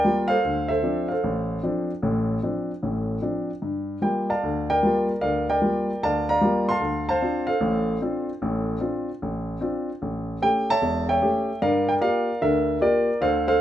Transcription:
Already playing: A#4 D5 F5 G5
0.04 G3 A#3 F4
0.28 A4 C5 F5
0.44 D2
0.68 A4 C5 E5
0.83 F3 C4 D4
1.08 A4 C5 F5
1.24 A1
1.63 F3 C4 D4
2.02 A1 A2
2.43 F3 C4 D4
2.83 A1 A2
3.22 F3 C4 D4
3.62 G2
4.02 G3 A#3 F4 G5
4.30 D5 F5 A5
4.43 D2
4.70 A#4 D5 G5
4.83 G3 A#3 F4
5.21 D2 A#4 D5 F5
5.50 A#4 D5 G5
5.62 G3 A#3 F4
6.03 D2 D5 F5 A5
6.29 D5 F5 A#5
6.41 G3 A#3 F4
6.69 F5 A5 C6
6.80 D2
7.09 C5 F5 A5
7.22 C4 D4 F4
7.47 A4 C5 F5
7.61 A1 A2
8.02 C4 D4 F4
8.42 A1 A2
8.80 C4 D4 F4
9.22 A1
9.61 C4 D4 F4
10.02 A1
10.42 A3 C#4 G4 G5
10.70 C#5 E5 A5
10.82 E1 E2
11.09 C#5 E5 G5
11.22 A3 C#4 G4
11.62 G2 A#4 D5 F5
11.89 G5
12.01 A#3 F4 G4 A#4 D5 F5
12.42 D2 D3 A#4 E5
12.80 A#3 F4 G4 A#4 D5
13.21 D2 D3 A4 C5 F5
13.48 A4 C5 F5

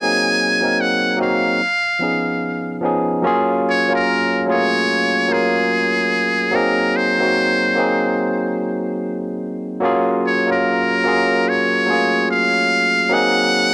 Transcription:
Already playing: F#3 A#3 C4 D#4 G#5
0.00 G#4
0.61 F#3 A#3 C4 D#4
0.65 A#4
0.81 F#5
1.17 F#3 A#3 C4 D#4
1.21 F#4 F5
1.99 F3 B3 C#4 D#4
2.03 G#4
2.81 F3 B3 C#4 D#4
2.86 G#4
3.22 F#3 A#3 C#4 F4
3.27 G#4
3.69 C#5
3.88 F#3 A#3 C#4 F4
3.93 A#4
4.46 F#3 A3 C#4 F4
4.50 A#3 G#4 C#5
5.28 F#3 A#3 C#4 F4
5.32 G#4 A#4
6.51 F#3 A#3 C4 D#4 A#4
6.56 G#4
6.96 C5
7.19 F#3 A#3 C4 D#4
7.23 F#4
7.75 F#3 A#3 C4 D#4
7.80 G#4
9.80 F#3 A#3 C#4 F4
9.85 G#4
10.26 C#5
10.47 F#3 A#3 C#4 F4
10.51 A#4
11.04 F#3 A#3 C#4 F4
11.08 G#4
11.49 C#5
11.86 F#3 A3 C#4 F4
11.90 A#3 G#4
12.30 F5
13.09 F#3 A#3 C4 D#4 G#4 F#5

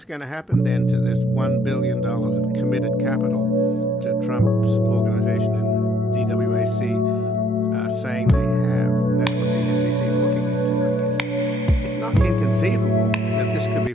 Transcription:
0.52 B2 F#3 A3 D4 B4 C#5
0.58 A4 C#5
2.49 C#5
4.39 A2 F#3 A3 E4 F#4 E5
4.45 G#4 C#5
8.26 B2 F#3 C#4 D4 B4 C#5, kick
8.32 A4 C#5
8.36 D4
9.27 finger snap
11.20 finger snap
11.68 kick
12.13 A2 F#3 A3 E4 F#4 E5, kick
12.19 G#4 C#5
13.14 finger snap

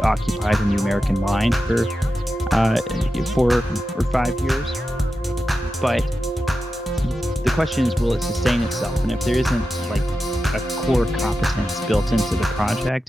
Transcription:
Already playing: F4 C5 C6
0.04 F1 F2, kick, closed hi-hat
0.17 A2, closed hi-hat
0.28 F3, open hi-hat
0.41 C2 F2, closed hi-hat
0.53 D#2, kick, clap, closed hi-hat
0.66 D#2
0.78 C3, open hi-hat
0.91 F1, closed hi-hat
1.03 D#1 G2, kick, closed hi-hat
1.16 A1, closed hi-hat
1.28 G2, open hi-hat
1.41 F2, closed hi-hat
1.52 F2, kick, clap, closed hi-hat
1.65 D#2
1.77 F2, open hi-hat
1.90 closed hi-hat
2.02 F1 F3, kick, closed hi-hat
2.15 G2, closed hi-hat
2.27 open hi-hat
2.40 C2 F2, closed hi-hat
2.52 F2, kick, clap, closed hi-hat
2.65 open hi-hat
2.76 open hi-hat
2.89 F1 F3, closed hi-hat
3.01 D#1 A2, kick, closed hi-hat
3.14 A1 D#3, closed hi-hat
3.26 A3, open hi-hat
3.39 kick, closed hi-hat
3.51 F2, kick, clap, closed hi-hat
3.64 F2
3.76 F2, open hi-hat
3.89 F3, closed hi-hat
4.00 F1 F2, kick, closed hi-hat
4.13 A2, closed hi-hat
4.25 F3, open hi-hat
4.38 C2 F2, closed hi-hat
4.50 D#2, kick, clap, closed hi-hat
4.63 D#2
4.75 C3, open hi-hat
4.88 F1, closed hi-hat
5.00 D#1 G2, kick, closed hi-hat
5.13 A1, closed hi-hat
5.24 G2, open hi-hat
5.37 F2, closed hi-hat
5.49 F2, kick, clap, closed hi-hat
5.62 D#2
5.74 F2, open hi-hat
5.87 closed hi-hat
5.99 F1 F3, kick, closed hi-hat
6.12 G2, closed hi-hat
6.24 open hi-hat
6.37 C2 F2, closed hi-hat
6.48 F2, kick, clap, closed hi-hat
6.61 open hi-hat
6.73 open hi-hat
6.86 F1 F3, closed hi-hat
6.98 A#1 A2, kick, closed hi-hat
7.11 D#3, closed hi-hat
7.23 A#1 G2, open hi-hat
7.36 kick, closed hi-hat
7.47 F1, kick, clap, closed hi-hat
7.61 D#2, closed hi-hat
7.72 D#2, open hi-hat
7.85 F2, closed hi-hat
7.97 F1 F2 F3 C4 F4, kick, closed hi-hat, tambourine
8.10 A2, closed hi-hat
8.22 F3, open hi-hat, tambourine
8.35 C2 F2, closed hi-hat, tambourine
8.47 D#2, kick, clap, closed hi-hat, tambourine
8.60 D#2, tambourine
8.71 C3, open hi-hat, tambourine
8.85 F1, closed hi-hat, tambourine
8.96 D#1 G2, kick, closed hi-hat, tambourine
9.09 A1, closed hi-hat
9.21 G2, open hi-hat, tambourine
9.34 F2, closed hi-hat, tambourine
9.46 F2, kick, clap, closed hi-hat, tambourine
9.59 D#2
9.71 F2, open hi-hat, tambourine
9.81 D6, closed hi-hat, tambourine
9.95 F1 F3, kick, closed hi-hat, tambourine
10.08 G2, closed hi-hat
10.20 open hi-hat, tambourine
10.33 C2 F2, closed hi-hat, tambourine
10.45 F2, kick, clap, closed hi-hat, tambourine
10.58 open hi-hat, tambourine
10.69 open hi-hat, tambourine
10.83 F1 F3, closed hi-hat, tambourine
10.94 D#1 A2, kick, closed hi-hat, tambourine
11.08 A1 D#3, closed hi-hat
11.19 A3, open hi-hat, tambourine
11.31 kick, closed hi-hat, tambourine
11.44 F2, kick, clap, closed hi-hat, tambourine
11.57 F2
11.69 F2, open hi-hat, tambourine
11.82 F3, closed hi-hat, tambourine
11.94 F1 F2, kick, closed hi-hat, tambourine
12.07 A2, closed hi-hat
12.18 F3, open hi-hat, tambourine
12.31 C2 F2, closed hi-hat, tambourine
12.43 D#2, kick, clap, closed hi-hat, tambourine
12.56 D#2, tambourine
12.68 C3, open hi-hat, tambourine
12.81 F1, closed hi-hat, tambourine

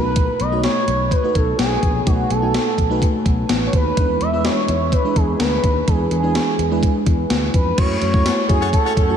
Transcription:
Already playing: B1 B2 A3 D#4 F#4 B4
0.16 kick, closed hi-hat
0.40 B1 D#5, closed hi-hat
0.51 A3 D#4 F#4 C#5
0.64 C#5, snare, closed hi-hat
0.88 B1, closed hi-hat
1.11 B4, kick, closed hi-hat
1.23 A3 D#4 F#4 B4
1.30 B4
1.35 B1 A4, kick, closed hi-hat
1.58 B1 G#4, snare, closed hi-hat
1.83 A#1 B2, kick, closed hi-hat
2.06 B1 A3 D#4 F#4 B4, kick, closed hi-hat
2.30 B1 A4, closed hi-hat
2.42 A3 D#4 F#4 G#5
2.54 snare, closed hi-hat
2.78 B1, kick, closed hi-hat
2.90 A3 D#4 F#4 B4
3.02 kick, closed hi-hat
3.26 B1, kick, closed hi-hat
3.49 A1, snare, closed hi-hat
3.67 C#5
3.73 D#2 B4, kick, closed hi-hat
3.97 E2 E3 G#3 D4 E4 B4, kick, closed hi-hat
4.21 E2 E5, closed hi-hat
4.33 G#3 D4 E4 B4
4.45 C#5, snare, closed hi-hat
4.68 E2, closed hi-hat
4.92 B4, kick, closed hi-hat
5.04 G#3 D4 E4 B4
5.16 E2 G#4, kick, closed hi-hat
5.40 D2 B4, snare, closed hi-hat
5.64 D#2, kick, closed hi-hat
5.88 E2 E3 G#3 D4 E4 G#4 B4, kick, closed hi-hat
6.11 E2 G#4, closed hi-hat
6.23 G#3 D4 E4 B4
6.35 snare, closed hi-hat
6.59 E2, closed hi-hat
6.71 G#3 D4 E4 B4
6.83 kick, closed hi-hat
7.06 E2, kick, closed hi-hat
7.30 D2, snare, closed hi-hat
7.54 F2 B4, kick, closed hi-hat
7.78 F#2 A3 E4 F#4 C#5, kick, closed hi-hat, crash
8.01 F#2 C#5, closed hi-hat
8.14 A3 E4 F#4 C#5, kick
8.26 A3 C#4 F#4 C#5, snare, closed hi-hat, tambourine
8.49 F#2 A3 E4 F#4 G#4 C#5, kick, closed hi-hat
8.61 A3 C#4 F#4 C#5
8.73 A4, kick, closed hi-hat
8.85 A3 C#4 F#4 C#5
8.97 F#2, kick, closed hi-hat
9.09 A3 E4 F#4 C#5

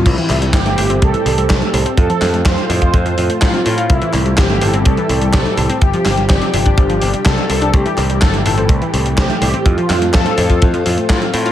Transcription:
0.06 C2 A2 E3 G3 A3 C4 E4 G4, kick, closed hi-hat, crash
0.18 E3, closed hi-hat
0.30 C2 A2, clap, open hi-hat
0.42 G3, closed hi-hat
0.53 G1 A2 G4, kick, snare, clap, closed hi-hat
0.66 A3, closed hi-hat
0.78 G1 A2 G4, open hi-hat
0.90 C4, closed hi-hat
1.02 C2 A2 A4, kick, closed hi-hat
1.14 E3, closed hi-hat
1.26 C2 A2, open hi-hat
1.38 G3, closed hi-hat
1.50 C2 A2, kick, snare, clap, closed hi-hat
1.62 A3, closed hi-hat
1.74 C2 A2, open hi-hat
1.86 C4, closed hi-hat
1.97 F2 A2 F4 A4, kick, closed hi-hat
2.10 F3, closed hi-hat
2.22 F2 A2, snare, clap, open hi-hat
2.34 A3, closed hi-hat
2.45 F2 A2 C5, kick, snare, clap, closed hi-hat
2.58 C4, closed hi-hat
2.70 F2 A2, open hi-hat
2.82 F4, kick, closed hi-hat
2.94 F2 A2, kick, closed hi-hat
3.06 F3, closed hi-hat
3.18 F2 A2, open hi-hat
3.30 A3, closed hi-hat
3.42 A2 F4, kick, snare, clap, closed hi-hat
3.54 C4, closed hi-hat
3.66 A2 F4, open hi-hat
3.78 F4, closed hi-hat
3.90 C2 A2 E3 G3 E4 G4, kick, closed hi-hat
4.02 E3, closed hi-hat
4.14 C2 A2, clap, open hi-hat
4.26 G3, closed hi-hat
4.38 G1 A2 G4, kick, snare, clap, closed hi-hat
4.50 A3, closed hi-hat
4.61 G1 A2 A4, open hi-hat
4.74 C4, closed hi-hat
4.85 C2 A2 A4, kick, closed hi-hat
4.97 E3, closed hi-hat
5.09 C2 A2, open hi-hat
5.22 G3, closed hi-hat
5.34 C2 A2, kick, snare, clap, closed hi-hat
5.46 A3, closed hi-hat
5.57 C2 A2, open hi-hat
5.70 C4, closed hi-hat
5.82 G1 C3 F3 G3 D4 G4, kick, closed hi-hat
5.94 F3, closed hi-hat
6.06 G1 C3, snare, clap, open hi-hat
6.18 G3, closed hi-hat
6.29 G1 C3 G4, kick, snare, clap, closed hi-hat
6.41 C4, closed hi-hat
6.54 G1 C3, open hi-hat
6.65 D4, kick, closed hi-hat
6.77 G1 C3, kick, closed hi-hat
6.90 F3, closed hi-hat
7.02 G1 C3, open hi-hat
7.14 G3, closed hi-hat
7.26 C2 C3 A4, kick, snare, clap, closed hi-hat
7.38 C4, closed hi-hat
7.50 C2 C3 A4, open hi-hat
7.62 D4, closed hi-hat
7.74 C2 A2 E3 A3 G4, kick, closed hi-hat
7.86 E3, closed hi-hat
7.98 C2 A2, clap, open hi-hat
8.10 G3, closed hi-hat
8.22 G1 A2 A4, kick, snare, clap, closed hi-hat
8.34 A3, closed hi-hat
8.46 G1 A2 A4, open hi-hat
8.58 C4, closed hi-hat
8.69 C2 A2, kick, closed hi-hat
8.82 E3, closed hi-hat
8.94 C2 A2, open hi-hat
9.06 G3, closed hi-hat
9.18 C2 A2 G4, kick, snare, clap, closed hi-hat
9.30 A3, closed hi-hat
9.42 C2 A2 G4, open hi-hat
9.54 C4, closed hi-hat
9.66 F2 A2 C4 F4, kick, closed hi-hat
9.78 F3, closed hi-hat
9.90 F2 A2, snare, clap, open hi-hat
10.02 A3, closed hi-hat
10.14 F2 A2 A4, kick, snare, clap, closed hi-hat
10.26 C4, closed hi-hat
10.38 F2 A2 A4, open hi-hat
10.50 F4, kick, closed hi-hat
10.62 F2 A2, kick, closed hi-hat
10.74 F3, closed hi-hat
10.86 F2 A2, open hi-hat
10.98 A3, closed hi-hat
11.09 A2 F4, kick, snare, clap, closed hi-hat
11.22 C4, closed hi-hat
11.34 A2 F4, open hi-hat
11.46 F4, closed hi-hat

